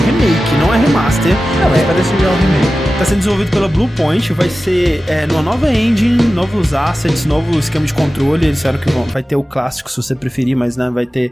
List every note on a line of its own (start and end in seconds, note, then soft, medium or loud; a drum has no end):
0.00 0.13 B1 loud
0.00 0.18 D2 medium
0.00 0.18 D2 loud
0.00 0.18 A2 medium
0.00 0.19 A2 loud
0.00 0.19 D3 medium
0.00 0.19 D3 loud
0.00 0.17 F#3 medium
0.00 0.17 A3 medium
0.00 0.20 A3 loud
0.00 0.20 A3 medium
0.00 0.18 D4 medium
0.00 0.21 D4 loud
0.00 0.20 F#4 loud
0.00 0.21 F#4 loud
0.19 0.35 A1 loud
0.19 0.40 A2 medium
0.19 0.87 A2 medium
0.19 0.31 E3 medium
0.19 0.84 E3 medium
0.19 0.32 A3 medium
0.19 0.31 C#4 medium
0.19 0.85 C#4 medium
0.19 0.63 A4 medium
0.19 kick loud
0.19 crash loud
0.23 0.85 A3 soft
0.23 0.30 E4 medium
0.31 0.53 A3 medium
0.31 0.52 C#4 medium
0.31 0.49 E4 medium
0.42 0.58 A1 loud
0.42 0.63 A2 loud
0.42 0.64 E3 loud
0.42 0.64 A3 loud
0.46 0.66 F4 loud
0.51 0.62 A3 medium
0.51 0.63 C#4 medium
0.51 0.63 E4 medium
0.62 0.80 C#2 loud
0.62 0.86 A2 loud
0.62 0.85 E3 medium
0.62 0.85 A3 medium
0.62 0.86 C#4 medium
0.62 0.86 E4 medium
0.62 0.87 A4 medium
0.62 kick medium
0.62 ride medium
0.68 0.88 G4 medium
0.85 1.02 A1 loud
0.85 1.08 A2 medium
0.85 1.06 E3 medium
0.85 1.08 A3 medium
0.85 1.09 C#4 medium
0.85 1.09 E4 medium
0.85 1.09 A4 loud
0.85 1.06 A4 medium
0.85 snare loud
0.85 ride loud
0.85 tambourine medium
1.05 1.24 A1 loud
1.05 1.30 A2 medium
1.05 1.30 E3 medium
1.05 1.30 A3 medium
1.05 1.29 A4 medium
1.05 1.08 B4 medium
1.05 kick medium
1.09 1.30 C#4 medium
1.09 1.31 E4 medium
1.09 1.52 C5 loud
1.09 ride medium
1.29 1.46 F1 loud
1.29 1.63 F2 medium
1.29 1.64 C3 medium
1.29 1.64 F3 medium
1.29 2.16 F3 medium
1.29 1.64 A3 loud
1.29 2.16 A3 medium
1.29 1.62 C4 loud
1.29 1.61 F4 loud
1.29 kick loud
1.29 ride medium
1.33 2.17 C4 medium
1.52 1.69 D2 loud
1.52 1.74 F2 medium
1.52 1.75 C3 medium
1.52 1.76 F3 loud
1.52 1.74 F3 medium
1.52 1.74 A3 medium
1.52 1.75 C4 medium
1.52 1.75 F4 medium
1.52 ride medium
1.56 1.76 A4 loud
1.62 1.74 C4 soft
1.62 1.74 F4 medium
1.62 kick medium
1.74 1.90 F1 loud
1.74 1.97 F2 medium
1.74 1.97 C3 medium
1.74 1.96 F3 loud
1.74 1.97 A3 loud
1.74 1.98 C4 loud
1.74 1.98 F4 loud
1.74 snare loud
1.74 ride loud
1.74 tambourine medium
1.78 1.98 G4 loud
1.97 2.12 A1 medium
1.97 2.19 F2 loud
1.97 2.19 C3 loud
1.97 2.08 F3 medium
1.97 2.09 A3 medium
1.97 2.19 B3 medium
1.97 2.08 C4 medium
1.97 2.07 F4 medium
1.97 2.84 G4 medium
1.97 ride medium
2.08 2.18 F3 soft
2.08 2.19 A3 medium
2.08 2.20 C4 medium
2.08 2.19 F4 medium
2.17 2.35 G1 loud
2.17 2.62 G2 medium
2.17 2.41 G2 loud
2.17 2.62 D3 loud
2.17 2.42 D3 loud
2.17 2.30 G3 medium
2.17 2.62 G3 medium
2.17 2.62 A3 medium
2.17 2.31 B3 loud
2.17 2.62 B3 medium
2.17 2.30 D4 medium
2.17 2.39 G4 loud
2.17 2.28 A4 medium
2.17 kick loud
2.17 ride loud
2.29 2.41 B3 soft
2.29 2.42 D4 soft
2.29 2.41 A4 medium
2.29 snare soft
2.41 2.57 D2 loud
2.41 2.63 G2 medium
2.41 2.64 D3 medium
2.41 2.62 G3 medium
2.41 2.63 B3 medium
2.41 2.64 D4 medium
2.41 2.62 G4 medium
2.41 2.65 A4 medium
2.41 kick medium
2.41 ride medium
2.53 snare soft
2.62 2.79 C2 medium
2.62 2.86 C3 loud
2.62 2.84 E3 medium
2.62 3.06 E3 medium
2.62 2.85 G3 medium
2.62 3.07 G3 soft
2.62 2.86 C4 loud
2.62 3.07 C4 medium
2.62 2.87 E4 medium
2.62 2.86 G4 loud
2.62 2.85 C5 loud
2.62 snare loud
2.62 ride loud
2.62 tambourine loud
2.85 3.01 C#2 loud
2.85 3.08 C3 medium
2.85 3.08 E3 medium
2.85 3.08 G3 medium
2.85 3.09 C4 medium
2.85 3.09 E4 medium
2.85 3.08 G4 medium
2.85 3.07 C5 medium
2.85 kick medium
2.85 ride medium
3.08 3.28 D1 loud
3.08 kick loud
3.08 ride loud
3.30 3.51 A1 medium
3.30 ride medium
3.52 3.72 G#1 medium
3.52 snare loud
3.52 ride medium
3.75 3.95 A1 medium
3.75 kick loud
3.75 ride medium
3.95 4.16 A1 medium
3.95 ride medium
4.19 4.39 A1 medium
4.19 ride medium
4.41 4.82 F#1 medium
4.41 snare loud
4.41 ride medium
4.63 ride medium
4.86 5.06 F1 medium
4.86 kick loud
4.86 ride medium
5.08 5.29 F1 medium
5.08 ride medium
5.30 5.51 F1 medium
5.30 snare loud
5.30 ride loud
5.52 5.74 F1 medium
5.52 ride medium
5.64 kick medium
5.74 5.95 G1 medium
5.74 kick medium
5.74 ride medium
5.97 6.18 G1 medium
5.97 ride medium
6.19 6.40 G1 medium
6.19 snare loud
6.19 ride medium
6.41 6.62 G1 medium
6.41 ride medium
6.64 6.84 D1 medium
6.64 kick loud
6.64 ride medium
6.86 7.07 A1 medium
6.86 ride medium
7.08 7.29 B1 medium
7.08 snare loud
7.08 ride medium
7.30 7.51 A1 medium
7.30 kick loud
7.30 ride medium
7.53 7.74 A1 medium
7.53 ride medium
7.75 7.96 A1 medium
7.75 ride medium
7.98 8.39 F#1 medium
7.98 snare loud
7.98 ride medium
8.20 ride medium
8.42 8.62 F1 medium
8.42 kick loud
8.42 ride medium
8.65 8.85 F1 medium
8.65 ride medium
8.87 9.07 F1 medium
8.87 snare loud
8.87 ride loud
9.08 9.14 F1 medium
9.08 ride medium